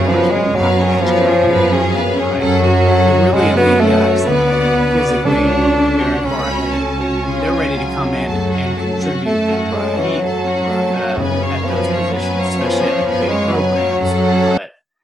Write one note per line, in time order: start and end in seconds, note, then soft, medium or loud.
0.00 0.45 F#2 medium
0.00 0.98 F#2 loud
0.00 2.40 F#2 medium
0.00 0.10 C#4 medium
0.00 0.11 G#4 medium
0.00 1.02 C#5 medium
0.08 0.33 F3 medium
0.08 1.94 C#4 medium
0.08 0.34 B4 medium
0.08 0.32 F5 medium
0.14 0.35 B3 medium
0.31 0.57 G#3 loud
0.31 0.56 G#3 medium
0.31 0.57 C#4 medium
0.31 0.56 G#4 medium
0.31 0.56 C#5 medium
0.56 1.37 F#2 medium
0.56 1.03 F#3 loud
0.56 1.02 F#3 medium
0.56 0.78 B3 medium
0.56 2.45 B4 medium
0.56 0.79 B4 medium
0.56 0.77 F5 medium
0.79 1.03 C#4 medium
0.79 1.04 G#4 medium
0.79 1.02 C#5 medium
1.02 1.94 F3 loud
1.02 1.92 F3 medium
1.02 1.26 B3 medium
1.02 1.26 B4 medium
1.02 3.79 C#5 medium
1.02 1.25 F5 medium
1.26 1.49 C#4 medium
1.26 1.50 G#4 medium
1.26 1.49 C#5 medium
1.48 2.29 F#2 medium
1.48 1.70 B3 medium
1.48 2.44 G#4 medium
1.48 1.71 B4 medium
1.48 1.70 F5 medium
1.71 1.95 C#4 medium
1.71 1.95 G#4 medium
1.71 1.94 C#5 medium
1.93 2.18 B3 medium
1.93 2.86 C#4 medium
1.93 2.18 B4 medium
1.93 2.17 F5 medium
2.16 2.41 C#4 medium
2.16 2.41 G#4 medium
2.16 2.40 C#5 medium
2.39 3.21 F#2 loud
2.39 4.32 F#2 medium
2.39 3.29 F#3 medium
2.39 3.36 F#3 loud
2.39 2.63 C#4 medium
2.39 2.63 A4 medium
2.39 2.62 F#5 medium
2.64 2.87 F#4 medium
2.64 2.88 C#5 medium
2.86 3.10 C#4 medium
2.86 3.10 A4 medium
2.86 3.11 F#5 medium
3.08 3.32 F#4 medium
3.08 3.33 F#4 medium
3.08 3.34 C#5 medium
3.32 4.16 F#2 medium
3.32 3.56 G#3 medium
3.32 3.56 G#3 loud
3.32 3.54 C#4 medium
3.32 4.32 A4 medium
3.32 3.55 A4 medium
3.36 3.57 F#5 medium
3.56 3.80 B3 medium
3.56 3.82 B3 loud
3.56 3.80 F#4 medium
3.60 3.82 C#5 medium
3.78 4.27 A3 medium
3.78 4.30 A3 loud
3.78 4.04 C#4 medium
3.78 4.03 A4 medium
3.78 4.32 C#5 medium
3.85 4.06 F#5 medium
4.01 4.26 F#4 medium
4.01 4.28 F#4 medium
4.09 4.30 C#5 medium
4.25 5.13 D2 medium
4.25 5.29 D3 medium
4.25 5.25 B3 medium
4.25 5.27 B3 loud
4.25 4.50 D4 medium
4.25 4.48 B4 medium
4.32 4.52 D5 medium
4.49 4.76 F#4 medium
4.49 4.75 D5 medium
4.55 4.77 F#5 medium
4.74 5.01 D4 medium
4.74 6.74 F#4 soft
4.74 4.99 B4 medium
4.74 5.29 B4 medium
4.74 5.01 D5 medium
4.98 5.25 F#4 medium
4.98 5.24 D5 medium
5.02 5.26 F#5 soft
5.23 6.13 C#2 medium
5.23 6.70 C#3 medium
5.23 7.25 C#3 medium
5.23 5.48 C#4 medium
5.23 6.22 D4 medium
5.23 6.26 D4 loud
5.23 5.47 A4 medium
5.28 5.50 A5 soft
5.49 5.75 F#4 soft
5.49 5.74 C#5 soft
5.49 5.76 F#5 soft
5.72 7.29 A3 soft
5.72 6.00 C#4 medium
5.72 5.98 A4 soft
5.72 6.00 A5 soft
5.98 6.24 F#4 soft
5.98 6.24 C#5 soft
5.98 6.25 F#5 medium
6.23 7.13 C#2 medium
6.23 7.76 C#4 medium
6.23 6.48 C#4 soft
6.23 7.76 C#4 medium
6.23 6.47 A4 soft
6.23 7.30 A4 soft
6.23 6.72 B5 medium
6.49 6.74 F#4 soft
6.49 6.75 C#5 soft
6.74 7.00 C#4 medium
6.74 7.30 F#4 soft
6.74 7.00 A4 soft
6.74 7.25 A5 medium
7.01 7.25 F#4 soft
7.01 7.26 C#5 soft
7.25 8.15 C#2 medium
7.25 8.31 C#3 medium
7.25 7.49 F4 soft
7.25 7.49 G#4 soft
7.25 8.27 G#5 medium
7.51 7.77 C#4 soft
7.51 7.76 F4 soft
7.77 9.25 F#3 medium
7.77 8.94 F#3 medium
7.77 8.31 F4 soft
7.77 8.02 F4 soft
7.77 8.31 G#4 soft
7.77 8.02 G#4 soft
8.03 8.28 C#4 soft
8.03 8.27 F4 soft
8.27 9.13 F#2 medium
8.27 11.18 F#2 medium
8.27 8.51 A3 medium
8.27 8.50 A4 medium
8.27 8.50 A5 medium
8.52 8.77 C#4 soft
8.52 8.76 F#4 medium
8.52 8.77 F#5 soft
8.77 9.01 A3 soft
8.77 10.69 C#4 soft
8.77 9.01 A4 soft
8.77 9.01 A5 medium
9.02 9.26 C#4 soft
9.02 9.26 F#4 soft
9.02 9.26 F#5 medium
9.25 10.10 F#2 medium
9.25 9.72 A3 medium
9.25 9.75 A3 medium
9.25 9.48 A3 medium
9.25 11.21 A4 medium
9.25 9.48 A4 medium
9.25 9.48 A5 medium
9.49 9.73 C#4 soft
9.49 9.74 F#4 soft
9.49 9.74 F#5 medium
9.73 9.97 G#3 medium
9.73 9.99 G#3 medium
9.73 9.97 A3 medium
9.73 9.98 A4 soft
9.73 12.60 C#5 medium
9.73 9.99 A5 medium
9.97 10.21 E3 medium
9.97 10.21 C#4 soft
9.97 10.21 F#5 soft
10.02 10.23 F#4 soft
10.19 11.06 F#2 medium
10.19 11.18 F#3 medium
10.19 11.17 F#3 medium
10.19 10.43 A3 medium
10.19 11.21 F#4 soft
10.19 10.44 A4 medium
10.24 10.45 A5 medium
10.45 10.69 C#4 soft
10.45 10.70 F#4 medium
10.45 10.70 F#5 soft
10.69 10.93 A3 medium
10.69 11.66 C#4 soft
10.69 10.94 A4 soft
10.69 10.95 A5 medium
10.93 11.17 C#4 medium
10.93 11.18 F#4 medium
10.93 11.18 F#5 soft
11.15 12.56 F#2 medium
11.15 12.02 F#2 medium
11.15 13.99 F#2 medium
11.15 11.66 C#3 medium
11.15 11.64 C#3 medium
11.15 11.39 B3 medium
11.21 11.41 B4 medium
11.21 11.42 G#5 soft
11.39 11.64 C#4 soft
11.39 11.66 C#5 soft
11.46 11.67 F5 soft
11.64 12.14 F3 medium
11.64 12.13 F3 medium
11.64 11.89 B3 medium
11.64 13.52 C#4 soft
11.69 11.91 B4 soft
11.69 11.91 G#5 medium
11.90 12.13 C#4 medium
11.90 12.14 C#5 medium
11.90 12.15 F5 medium
12.12 12.96 F#2 medium
12.12 12.60 F#3 medium
12.12 12.36 B3 medium
12.12 14.03 B4 medium
12.12 12.36 B4 medium
12.16 12.37 G#5 medium
12.38 12.61 C#4 medium
12.38 12.61 C#5 medium
12.38 12.61 F5 medium
12.58 13.30 F3 medium
12.58 12.84 B3 medium
12.58 14.58 C#5 medium
12.63 12.85 B4 medium
12.63 12.85 G#5 medium
12.84 13.07 C#4 medium
12.84 13.07 C#5 medium
12.84 13.09 F5 medium
13.06 13.88 F#2 medium
13.06 13.28 B3 medium
13.06 14.03 F4 medium
13.06 13.28 B4 medium
13.06 13.29 G#5 medium
13.29 13.52 G#3 medium
13.29 13.53 C#4 medium
13.29 13.52 C#5 medium
13.29 13.53 F5 medium
13.50 14.58 F#3 medium
13.50 14.58 F#3 loud
13.50 13.75 B3 medium
13.50 14.58 C#4 medium
13.50 13.74 B4 medium
13.56 13.77 G#5 medium
13.76 13.97 C#4 medium
13.76 13.99 C#5 medium
13.76 14.00 F5 medium
13.98 14.58 F#2 medium
13.98 14.58 C#4 medium
13.98 14.58 A4 medium
14.03 14.58 F#5 medium
14.46 14.58 F#4 medium
14.46 14.58 A4 soft